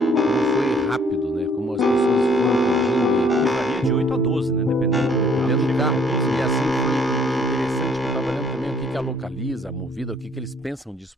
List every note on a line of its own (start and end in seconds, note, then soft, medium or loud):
0.00 0.15 B3 medium
0.00 0.14 D#4 medium
0.00 0.14 E4 medium
0.00 0.16 G#4 medium
0.14 0.86 C2 loud
0.14 1.50 D4 medium
0.14 1.51 D#4 medium
0.14 1.52 G4 loud
1.79 3.24 C2 loud
1.79 2.31 B3 loud
1.79 2.32 F4 medium
1.79 2.33 G4 loud
2.45 2.94 B3 medium
2.45 2.94 F4 medium
2.45 2.95 G4 medium
3.02 3.43 B3 medium
3.02 3.44 F4 medium
3.02 3.45 G4 loud
3.29 3.42 D2 medium
3.45 3.80 C2 loud
3.82 4.54 C3 medium
3.82 4.54 C4 medium
3.82 4.55 E4 medium
3.82 4.55 A4 medium
4.66 5.00 C3 medium
4.66 5.02 C4 medium
4.66 5.03 E4 medium
4.66 5.03 B4 medium
4.93 5.06 D2 medium
5.02 9.46 C3 medium
5.07 9.13 C2 loud
5.07 9.52 C4 medium
5.11 9.56 E4 medium
5.16 9.61 A4 medium